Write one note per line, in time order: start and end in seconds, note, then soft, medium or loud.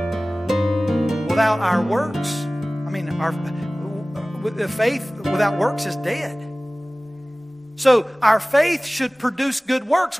0.00 0.48 F2 medium
0.00 0.47 F4 medium
0.00 0.47 D5 loud
0.12 0.46 F3 medium
0.12 0.46 A3 medium
0.49 1.26 G2 medium
0.49 1.05 D#4 medium
0.49 1.06 C5 loud
0.88 1.25 D#3 soft
0.88 1.25 A#3 medium
1.09 1.29 D4 medium
1.09 1.29 A#4 medium
1.29 2.14 A2 medium
1.29 2.14 C#4 medium
1.29 2.14 A4 medium
1.71 2.13 G3 soft
1.71 2.13 A#3 soft
2.14 5.20 D3 soft
2.14 2.61 A3 soft
2.14 4.09 F4 medium
2.62 3.61 A3 soft
3.10 4.14 F3 soft
3.62 4.67 A3 soft
4.16 5.25 F3 soft
4.68 5.25 A3 soft
5.24 9.26 D3 medium
5.24 9.27 F4 soft
5.24 9.27 A4 soft
5.24 9.27 D5 soft
5.24 9.28 F5 soft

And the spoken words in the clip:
without our works, I mean, our faith without works is dead. So our faith should produce good works.